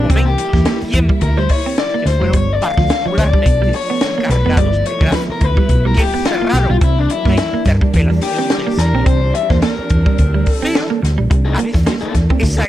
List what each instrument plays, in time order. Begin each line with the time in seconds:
Already playing: string section E3 G3 A#3
0.09 fingered electric bass C2, clean electric guitar C4, overdriven electric guitar C4, string section E4, kick, closed hi-hat
0.26 overdriven electric guitar G4
0.38 muted clean electric guitar stroke, closed hi-hat
0.53 fingered electric bass E2, clean electric guitar A#3, kick, snare
0.65 clean electric guitar A#3, snare, closed hi-hat
0.82 muted fingered electric bass stroke
0.93 fingered electric bass E2, muted clean electric guitar stroke, kick, closed hi-hat
1.09 clean electric guitar G3, kick
1.21 fingered electric bass D2, overdriven electric guitar A#4, kick, closed hi-hat
1.37 clean electric guitar G3, overdriven electric guitar C5
1.49 overdriven electric guitar C#5, muted clean electric guitar stroke, kick, open hi-hat
1.66 clean electric guitar C4
1.78 overdriven electric guitar D5, snare, closed hi-hat
1.94 clean electric guitar A#3
2.06 fingered electric bass D2, overdriven electric guitar C5, muted clean electric guitar stroke, snare, closed hi-hat
2.21 fingered electric bass F1, clean electric guitar G3
2.33 fingered electric bass G1, string section F3 A3 B3 D4, clean electric guitar G3, overdriven electric guitar C#5, kick, closed hi-hat
2.53 overdriven electric guitar D5
2.62 overdriven electric guitar F5, muted clean electric guitar stroke, closed hi-hat
2.77 fingered electric bass D2, clean electric guitar F3, kick, snare
2.90 snare, closed hi-hat
3.06 clean electric guitar F3, overdriven electric guitar C#5, muted fingered electric bass stroke
3.18 fingered electric bass D2, overdriven electric guitar D5, muted clean electric guitar stroke, kick, snare, closed hi-hat
3.33 clean electric guitar G3, kick
3.46 fingered electric bass B1, kick, closed hi-hat
3.62 clean electric guitar G3
3.73 overdriven electric guitar C#5, muted clean electric guitar stroke, open hi-hat
3.90 clean electric guitar B3
4.01 snare, closed hi-hat
4.18 clean electric guitar A#3
4.29 fingered electric bass B1, overdriven electric guitar B4, muted clean electric guitar stroke, snare, closed hi-hat
4.45 fingered electric bass F1, clean electric guitar B3
4.57 fingered electric bass G1, clean electric guitar G3, string section E4, overdriven electric guitar D5, kick, closed hi-hat
4.86 overdriven electric guitar C#5, muted clean electric guitar stroke, closed hi-hat
5.01 fingered electric bass D2, clean electric guitar F3, kick, snare
5.12 clean electric guitar F3, overdriven electric guitar B4, snare, closed hi-hat
5.29 overdriven electric guitar A#4, muted fingered electric bass stroke
5.41 fingered electric bass D2, overdriven electric guitar B4, muted clean electric guitar stroke, kick, closed hi-hat
5.57 clean electric guitar G3, kick
5.69 fingered electric bass B1, kick, closed hi-hat
5.85 clean electric guitar G3, overdriven electric guitar A#4
5.97 overdriven electric guitar G4, muted clean electric guitar stroke, kick, open hi-hat
6.14 clean electric guitar B3
6.25 overdriven electric guitar F4, snare, closed hi-hat
6.42 clean electric guitar A#3
6.53 fingered electric bass B1, overdriven electric guitar G4, muted clean electric guitar stroke, snare, closed hi-hat
6.70 fingered electric bass B1, clean electric guitar G3, overdriven electric guitar F4
6.81 fingered electric bass C2, string section E3 G3 A#3 D4, clean electric guitar C4, overdriven electric guitar E4, kick, closed hi-hat
6.99 overdriven electric guitar D4
7.10 overdriven electric guitar E4, muted clean electric guitar stroke, closed hi-hat
7.25 fingered electric bass G2, clean electric guitar A#3, kick, snare
7.37 snare, closed hi-hat
7.53 clean electric guitar A#3, muted fingered electric bass stroke
7.66 fingered electric bass G2, muted clean electric guitar stroke, kick, snare, closed hi-hat
7.81 clean electric guitar G3, kick
7.94 fingered electric bass E2, kick, closed hi-hat
8.10 clean electric guitar G3
8.22 overdriven electric guitar G4, muted clean electric guitar stroke, open hi-hat
8.38 clean electric guitar C4
8.50 snare, closed hi-hat
8.67 clean electric guitar A#3
8.78 fingered electric bass E2, overdriven electric guitar A#4, muted clean electric guitar stroke, snare, closed hi-hat
8.93 fingered electric bass A#1, clean electric guitar C4
9.06 fingered electric bass C2, clean electric guitar C4, string section C4, overdriven electric guitar C5, kick, closed hi-hat
9.35 overdriven electric guitar E5, muted clean electric guitar stroke, closed hi-hat
9.50 fingered electric bass E2, clean electric guitar A#3, overdriven electric guitar C5, kick, snare
9.62 clean electric guitar A#3, overdriven electric guitar A#4, snare, closed hi-hat
9.79 muted fingered electric bass stroke
9.90 fingered electric bass E2, muted clean electric guitar stroke, kick, closed hi-hat
10.06 clean electric guitar G3, kick
10.18 fingered electric bass D2, kick, closed hi-hat
10.34 clean electric guitar G3
10.46 muted clean electric guitar stroke, kick, open hi-hat
10.51 overdriven electric guitar A4
10.62 clean electric guitar C4
10.75 snare, closed hi-hat
10.90 clean electric guitar A#3
11.02 fingered electric bass D2, muted clean electric guitar stroke, snare, closed hi-hat
11.18 fingered electric bass A#1, clean electric guitar G3
11.30 fingered electric bass C2, string section E3 A3 A#3 D4, clean electric guitar G3, muted overdriven electric guitar stroke, kick, closed hi-hat
11.45 overdriven electric guitar A#3 E4 A4
11.58 clean electric guitar A#3, muted overdriven electric guitar stroke, closed hi-hat
11.73 fingered electric bass E2, muted overdriven electric guitar stroke, muted clean electric guitar stroke, kick, snare
11.86 clean electric guitar A#3, muted overdriven electric guitar stroke, snare, closed hi-hat
12.01 overdriven electric guitar A#3 E4 A4, muted clean electric guitar stroke, muted fingered electric bass stroke
12.14 fingered electric bass E2, muted overdriven electric guitar stroke, kick, snare, closed hi-hat
12.30 clean electric guitar C4, muted overdriven electric guitar stroke, kick
12.42 fingered electric bass D2, muted overdriven electric guitar stroke, kick, closed hi-hat
12.57 overdriven electric guitar A#3 E4 A4